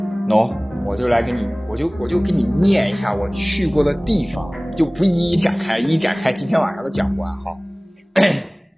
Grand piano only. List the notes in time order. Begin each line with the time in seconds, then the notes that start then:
Already playing: D#3 F3 C4 D#4 F4
0.10 C4
0.30 G#3
0.51 D#3
0.70 G3
0.91 C4
1.11 D#4
1.31 D#5
1.51 D#4
1.71 C4
1.91 G3
2.12 D#3
2.32 G3
2.52 C4
2.73 D#4
2.92 D#5
3.13 D#4
3.32 C4
3.52 G3
3.72 F3
3.93 G#3
4.13 C4
4.33 D#4
4.53 F4
4.74 D#4
4.94 C4
5.14 D#3
5.34 F3
5.74 C4
5.94 D#4
6.14 F4
6.35 D#4
6.54 C4
6.74 G#3
6.95 D#3 G3 C4 D#4